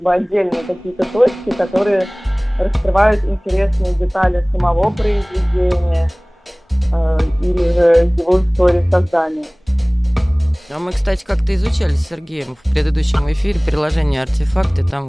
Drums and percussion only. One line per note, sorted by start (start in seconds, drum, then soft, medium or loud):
0.52 snare medium
1.02 snare medium
1.27 snare medium
1.51 snare medium
1.76 snare medium
2.00 crash medium
2.24 closed hi-hat soft
2.38 closed hi-hat medium
2.74 kick loud
2.74 cross-stick loud
2.74 closed hi-hat medium
2.97 closed hi-hat medium
3.12 closed hi-hat medium
3.49 closed hi-hat medium
3.73 closed hi-hat soft
3.85 closed hi-hat medium
4.10 closed hi-hat soft
4.23 kick loud
4.23 high tom soft
4.60 mid tom medium
4.83 floor tom medium
4.97 crash medium
5.21 closed hi-hat soft
5.34 closed hi-hat medium
5.71 kick loud
5.71 cross-stick loud
5.71 closed hi-hat medium
5.94 closed hi-hat medium
6.09 closed hi-hat medium
6.46 closed hi-hat medium
6.69 closed hi-hat soft
6.81 closed hi-hat medium
7.19 kick loud
7.19 cross-stick loud
7.19 closed hi-hat medium
7.43 closed hi-hat soft
7.57 cross-stick medium
7.57 open hi-hat medium
7.81 closed hi-hat soft
7.94 closed hi-hat medium
8.18 closed hi-hat soft
8.31 closed hi-hat medium
8.55 closed hi-hat soft
8.68 kick loud
8.68 cross-stick loud
8.68 closed hi-hat medium
8.91 closed hi-hat medium
9.06 open hi-hat soft
9.43 closed hi-hat medium
9.67 closed hi-hat soft
9.79 closed hi-hat medium
10.04 closed hi-hat soft
10.17 kick loud
10.17 cross-stick loud
10.17 closed hi-hat medium
10.40 closed hi-hat medium
10.54 open hi-hat medium
10.78 closed hi-hat soft
10.91 closed hi-hat medium
11.15 closed hi-hat soft
11.29 closed hi-hat medium
11.52 closed hi-hat soft
11.65 kick loud
11.65 cross-stick loud
11.65 closed hi-hat medium
11.89 closed hi-hat medium
12.04 closed hi-hat medium
12.40 closed hi-hat medium
12.64 closed hi-hat soft
12.77 closed hi-hat medium
13.02 closed hi-hat soft
13.14 kick loud
13.14 cross-stick loud
13.14 closed hi-hat medium
13.38 closed hi-hat soft
13.52 open hi-hat medium
13.76 closed hi-hat soft
13.89 closed hi-hat medium
14.13 closed hi-hat soft
14.27 closed hi-hat medium
14.50 closed hi-hat soft
14.63 kick loud
14.63 cross-stick loud
14.63 closed hi-hat medium
14.87 closed hi-hat soft